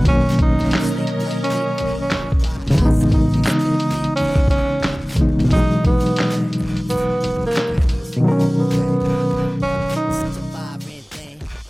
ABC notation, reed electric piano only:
X:1
M:4/4
L:1/8
Q:"Swing 16ths" 1/4=88
K:B
V:1 name="Reed electric piano" clef=bass
[B,,D,F,A,C]8 | [C,E,G,B,D]6- [C,E,G,B,D] [C,E,G,B,D] | [B,,E,F,G,D]8 | [B,,D,F,CA]8 |]